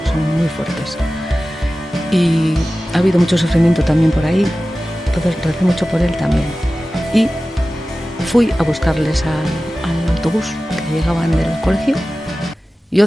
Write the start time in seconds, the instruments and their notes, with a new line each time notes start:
Already playing: analog synth pad D4
0.04 fingered electric bass D2, overdriven electric guitar D3 A3 D4 F#4, analog synth pad A3 F#4 D5, felt piano B4, electric slide guitar D5, kick, open hi-hat
0.36 fingered electric bass D2, overdriven electric guitar D3 A3 D4 F#4, open hi-hat
0.67 fingered electric bass D2, overdriven electric guitar D3 A3 D4 F#4, felt piano C5, snare, open hi-hat
0.74 electric slide guitar C5
0.98 fingered electric bass D2, overdriven electric guitar D3 A3 D4 F#4, electric slide guitar E5, kick, open hi-hat
1.30 fingered electric bass D2, overdriven electric guitar D3 A3 D4 F#4, felt piano D5, electric slide guitar D5, kick, open hi-hat
1.61 fingered electric bass D2, overdriven electric guitar D3 A3 D4 F#4, kick, open hi-hat
1.92 fingered electric bass D2, overdriven electric guitar D3 A3 D4 F#4, felt piano D5, snare, open hi-hat
2.24 fingered electric bass D2, overdriven electric guitar D3 A3 D4 F#4, open hi-hat
2.55 fingered electric bass A1, overdriven electric guitar A2 E3 A3 C4 E4, analog synth pad A3 C4 E4 C5, felt piano E5, kick, crash
2.86 fingered electric bass A1, overdriven electric guitar A2 E3 A3 C4 E4, open hi-hat
3.18 fingered electric bass A1, overdriven electric guitar A2 E3 A3 C4 E4, felt piano C5, snare, open hi-hat
3.49 fingered electric bass A1, overdriven electric guitar A2 E3 A3 C4 E4, electric slide guitar E5, kick, snare, open hi-hat
3.80 fingered electric bass A1, overdriven electric guitar A2 E3 A3 C4 E4, electric slide guitar C5, felt piano C5, kick, open hi-hat
4.12 fingered electric bass A1, overdriven electric guitar A2 E3 A3 C4 E4, kick, open hi-hat
4.43 fingered electric bass A1, overdriven electric guitar A2 E3 A3 C4 E4, felt piano A4, snare, open hi-hat
4.75 fingered electric bass A1, overdriven electric guitar A2 E3 A3 C4 E4, electric slide guitar D5, open hi-hat
5.05 fingered electric bass E1, overdriven electric guitar E3 G3 B3 E4, analog synth pad G3 D4 E4 B4, felt piano B4, kick, open hi-hat
5.38 fingered electric bass E1, overdriven electric guitar E3 G3 B3 E4, open hi-hat
5.68 fingered electric bass E1, overdriven electric guitar E3 G3 B3 E4, felt piano D5, electric slide guitar E5, snare, open hi-hat
6.00 fingered electric bass E1, overdriven electric guitar E3 G3 B3 E4, kick, open hi-hat
6.31 fingered electric bass E1, overdriven electric guitar E3 G3 B3 E4, felt piano E5, electric slide guitar F#5, kick, open hi-hat
6.62 fingered electric bass E1, overdriven electric guitar E3 G3 B3 E4, kick, open hi-hat
6.94 fingered electric bass E1, overdriven electric guitar E3 G3 B3 E4, electric slide guitar E5, felt piano E5, snare, open hi-hat
7.24 fingered electric bass E1, overdriven electric guitar E3 G3 B3 E4, open hi-hat
7.56 fingered electric bass E1, overdriven electric guitar E3 G3 C4 E4, analog synth pad G3 C5, felt piano E5, kick, open hi-hat
7.87 fingered electric bass E1, overdriven electric guitar E3 G3 C4 E4, open hi-hat
8.19 fingered electric bass E1, overdriven electric guitar E3 G3 C4 E4, felt piano C5, snare, open hi-hat
8.49 fingered electric bass E1, overdriven electric guitar E3 G3 C4 E4, electric slide guitar E5, kick, snare, open hi-hat
8.81 fingered electric bass E1, overdriven electric guitar E3 G3 C4 E4, electric slide guitar C5, felt piano C5, kick, open hi-hat
9.13 fingered electric bass E1, overdriven electric guitar E3 G3 C4 E4, kick, open hi-hat
9.44 fingered electric bass E1, overdriven electric guitar E3 G3 C4 E4, felt piano A4, snare, open hi-hat
9.75 fingered electric bass C#2, overdriven electric guitar E3 G3 C4 E4, electric slide guitar D5, open hi-hat
10.06 fingered electric bass D2, overdriven electric guitar D3 A3 D4 F#4, analog synth pad A3 D4 F#4 D5, felt piano B4, kick, open hi-hat
10.38 fingered electric bass D2, overdriven electric guitar D3 A3 D4 F#4, open hi-hat
10.69 fingered electric bass D2, overdriven electric guitar D3 A3 D4 F#4, felt piano C5, electric slide guitar F#5, snare, open hi-hat
11.00 fingered electric bass D2, overdriven electric guitar D3 A3 D4 F#4, kick, open hi-hat
11.31 fingered electric bass D2, overdriven electric guitar D3 A3 D4 F#4, felt piano D5, electric slide guitar E5, kick, open hi-hat
11.63 fingered electric bass D2, overdriven electric guitar D3 A3 D4 F#4, kick, open hi-hat
11.94 fingered electric bass D2, overdriven electric guitar D3 A3 D4 F#4, felt piano D5, electric slide guitar D5, snare, open hi-hat
12.25 fingered electric bass D2, overdriven electric guitar D3 A3 D4 F#4, snare
12.43 snare